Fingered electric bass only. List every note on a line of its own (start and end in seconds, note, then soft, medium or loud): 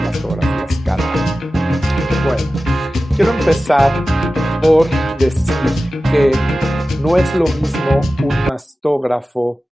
0.00 0.65 A#1 medium
0.86 0.96 A#1 medium
1.14 1.36 A#1 medium
1.54 1.77 F2 loud
1.83 2.05 C#2 medium
2.10 2.89 C#2 loud
3.10 3.21 C#2 medium
3.39 3.61 C#2 medium
3.78 4.01 G#1 medium
4.08 4.30 A#1 medium
4.36 5.15 A#1 medium
5.36 5.46 A#1 medium
5.64 5.86 A#1 medium
6.05 6.27 C2 medium
6.33 6.56 C#2 loud
6.62 7.40 C#2 medium
7.61 7.71 C#2 medium
7.90 8.12 C#2 medium
8.30 8.50 G#1 medium